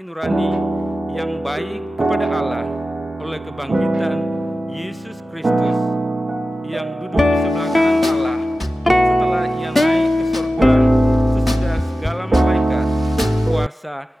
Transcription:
0.23 1.97 E2 soft
0.23 1.98 E3 soft
0.29 2.00 G3 soft
0.29 1.98 D4 soft
0.33 1.99 F#4 soft
1.14 1.82 B4 soft
1.57 2.17 G4 soft
1.99 3.72 E2 soft
1.99 3.69 E3 soft
1.99 3.72 G#3 soft
1.99 3.72 D4 soft
1.99 3.72 F#4 soft
3.69 5.43 A2 soft
3.69 5.43 E3 soft
3.69 5.44 G3 soft
3.69 5.44 C4 soft
3.74 5.44 B4 soft
5.44 7.16 B2 soft
5.44 7.17 F#3 soft
5.44 7.14 A3 soft
5.44 7.17 D#4 soft
5.44 7.17 B4 soft
6.29 6.97 F#5 soft
6.73 7.34 D#5 soft
7.14 8.57 E2 medium
7.14 10.56 E3 soft
7.14 8.86 A3 soft
7.14 10.59 D4 soft
7.14 brush sweep soft
7.18 7.75 D4 medium
7.18 10.61 F#4 soft
7.75 8.57 E4 medium
8.03 snare soft
8.03 hi-hat pedal soft
8.60 8.87 D2 medium
8.60 snare soft
8.86 10.56 B1 medium
8.86 10.58 A3 soft
8.86 10.61 B3 soft
8.86 10.61 E4 soft
8.86 8.90 F4 medium
8.86 9.78 F#4 medium
8.86 brush sweep soft
9.75 10.57 E4 medium
9.75 snare soft
9.75 hi-hat pedal soft
10.33 snare soft
10.58 11.71 A1 medium
10.58 12.31 E3 soft
10.58 12.30 A3 soft
10.58 12.32 D4 soft
10.58 brush sweep soft
10.62 13.66 C4 medium
10.62 12.33 G4 soft
11.47 snare soft
11.47 hi-hat pedal soft
11.77 12.03 E2 soft
12.05 12.31 A2 medium
12.32 13.15 D2 medium
12.32 13.66 A3 soft
12.32 13.66 C4 soft
12.32 13.66 D#4 soft
12.32 13.66 F#4 medium
12.32 brush sweep soft
12.32 snare soft
13.18 13.66 A1 medium
13.18 13.66 A4 soft
13.18 snare soft
13.18 hi-hat pedal soft
13.46 13.66 B4 soft

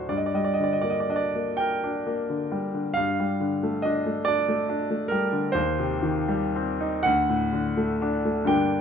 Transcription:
0.00 0.13 D2 soft
0.00 0.12 A2 soft
0.00 0.12 F#3 soft
0.00 0.12 A3 soft
0.00 0.13 D4 soft
0.00 0.12 F#4 soft
0.00 0.12 C5 medium
0.09 2.93 G2 soft
0.09 0.18 D5 medium
0.17 0.27 D#5 soft
0.26 0.36 D5 soft
0.34 0.75 G3 soft
0.34 0.45 D#5 medium
0.44 0.54 D5 soft
0.54 0.63 D#5 medium
0.60 1.01 D3 soft
0.60 0.73 D5 soft
0.73 0.82 D#5 medium
0.81 1.25 A#3 soft
0.81 0.91 D5 medium
0.90 1.00 D#5 medium
1.00 1.10 D5 medium
1.10 1.51 D4 soft
1.10 1.20 D#5 medium
1.16 1.59 D5 medium
1.35 1.75 A#3 soft
1.57 1.98 A#4 soft
1.57 2.96 G5 medium
1.84 2.21 D4 soft
2.07 2.43 A#3 soft
2.30 2.66 D3 soft
2.52 2.88 G3 soft
2.74 2.97 D3 soft
2.94 5.52 G2 medium
2.94 3.83 F5 medium
3.20 3.55 G3 soft
3.40 3.76 D3 soft
3.63 3.98 A3 soft
3.82 4.19 D4 soft
3.82 4.27 D#5 medium
4.06 4.40 A3 soft
4.25 4.62 D4 soft
4.25 5.11 D5 medium
4.48 4.83 A3 medium
4.69 5.04 D4 soft
4.91 5.25 A3 soft
5.08 5.47 G3 soft
5.08 5.55 A#4 medium
5.32 5.56 D3 soft
5.52 7.00 D#2 medium
5.52 7.03 C5 medium
5.79 6.19 C3 soft
6.02 6.44 D#3 medium
6.28 6.70 G3 medium
6.56 6.96 C4 medium
6.81 7.05 D#4 medium
7.03 8.45 D2 medium
7.03 8.48 F#5 loud
7.29 7.67 A2 soft
7.53 7.91 D3 medium
7.77 8.15 A3 soft
8.02 8.40 D4 medium
8.25 8.50 A3 soft
8.44 8.81 G2 medium
8.44 8.81 D3 soft
8.44 8.81 A#3 soft
8.44 8.81 G5 medium
8.49 8.81 D4 soft

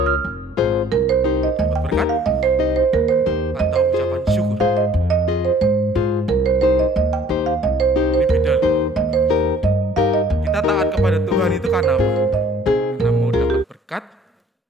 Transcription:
0.00 0.17 C#2 medium
0.00 0.14 F4 medium
0.00 0.14 A#4 medium
0.00 0.14 C#5 medium
0.06 0.70 F6 medium
0.24 0.51 F1 medium
0.57 0.85 G#1 medium
0.57 0.81 F4 medium
0.57 0.81 G#4 medium
0.57 0.81 C5 medium
0.92 1.46 C2 medium
0.92 0.99 A#4 medium
1.09 1.40 C5 loud
1.24 1.48 D#4 medium
1.24 1.49 G4 medium
1.24 1.49 C5 medium
1.43 1.51 D#5 medium
1.59 1.86 D#2 loud
1.59 1.67 D#5 medium
1.76 2.10 G5 medium
1.91 2.19 D#2 medium
1.91 2.15 D#4 medium
1.91 2.16 G4 medium
1.91 2.16 A#4 medium
2.09 2.27 F5 loud
2.26 2.80 C2 medium
2.26 2.33 D#5 loud
2.43 2.75 C5 loud
2.59 2.83 D#4 medium
2.59 2.83 G4 medium
2.59 2.83 D#5 medium
2.76 2.92 C5 medium
2.93 3.20 D#2 loud
2.93 3.11 A#4 medium
3.08 3.40 C5 medium
3.26 3.53 D#2 medium
3.26 3.50 D#4 medium
3.26 3.50 G4 medium
3.26 3.50 C5 medium
3.59 4.14 F2 loud
3.59 3.67 D#5 loud
3.76 4.23 C5 loud
3.93 4.17 F4 medium
3.93 4.17 G#4 medium
3.93 4.18 C5 medium
4.27 4.54 G#2 loud
4.27 4.62 D#5 loud
4.60 4.87 G#2 medium
4.60 4.84 F4 medium
4.60 4.84 G#4 medium
4.60 4.84 C5 medium
4.60 4.68 F5 loud
4.77 5.08 D#5 medium
4.94 5.48 F2 loud
5.10 5.45 D#5 loud
5.28 5.51 F4 medium
5.28 5.51 G#4 medium
5.28 5.52 D#5 medium
5.45 5.52 C5 medium
5.61 5.88 G#2 loud
5.61 6.08 C5 medium
5.95 6.22 G#2 loud
5.95 6.19 F4 medium
5.95 6.19 G#4 medium
5.95 6.19 C5 medium
6.28 6.82 C2 loud
6.28 6.36 A#4 medium
6.46 6.60 C5 medium
6.61 6.86 D#4 medium
6.61 6.86 G4 medium
6.61 6.69 C5 medium
6.61 6.86 C5 medium
6.79 6.96 D#5 medium
6.96 7.23 D#2 medium
6.96 7.04 D#5 medium
7.13 7.47 G5 medium
7.29 7.56 D#2 medium
7.29 7.53 D#4 medium
7.29 7.53 G4 medium
7.29 7.53 C5 medium
7.46 7.62 F5 medium
7.63 8.17 C2 medium
7.63 7.79 D#5 medium
7.80 8.12 C5 loud
7.96 8.20 D#4 medium
7.96 8.20 G4 medium
7.96 8.20 C5 medium
8.14 8.21 C5 medium
8.29 8.56 D#2 loud
8.29 8.47 A#4 medium
8.47 8.78 C5 medium
8.62 8.90 D#2 medium
8.62 8.86 D#4 medium
8.62 8.86 G4 medium
8.62 8.87 C5 medium
8.96 9.50 D#2 loud
8.96 9.12 D#5 loud
9.13 9.60 C5 medium
9.30 9.54 D#4 medium
9.30 9.54 G4 medium
9.30 9.54 A#4 medium
9.63 9.90 G2 loud
9.63 9.95 D#5 loud
9.96 10.24 G2 medium
9.96 10.21 D#4 medium
9.96 10.21 G4 medium
9.96 10.21 A#4 loud
9.96 10.04 F5 loud
10.14 10.46 D#5 loud
10.30 10.84 D#2 loud
10.47 10.79 D#5 medium
10.64 10.88 D#4 medium
10.64 10.88 G4 medium
10.64 10.88 A#4 medium
10.80 10.88 D#5 medium
10.97 11.25 G2 loud
10.97 11.45 A#4 medium
11.31 11.47 G2 medium
11.31 11.55 D#4 medium
11.31 11.55 G4 medium
11.31 11.55 A#4 medium
11.48 11.64 F2 medium
11.65 11.92 F2 medium
11.65 11.74 A#4 medium
11.83 12.15 C5 medium
11.98 12.26 G#2 loud
11.98 12.23 C4 medium
11.98 12.23 F4 medium
11.98 12.23 G#4 medium
12.16 12.33 C5 medium
12.32 12.59 G#2 medium
12.32 12.68 D#5 medium
12.66 12.93 C3 loud
12.66 12.90 C4 medium
12.66 12.90 D#4 medium
12.66 12.90 G#4 medium
12.66 13.02 G#4 medium
13.00 13.27 A#1 medium
13.00 13.35 A#4 medium
13.33 13.60 C#2 medium
13.33 13.57 C#4 medium
13.33 13.57 F4 medium
13.33 13.51 G#4 medium
13.33 13.57 A#4 medium
13.50 13.64 G4 medium

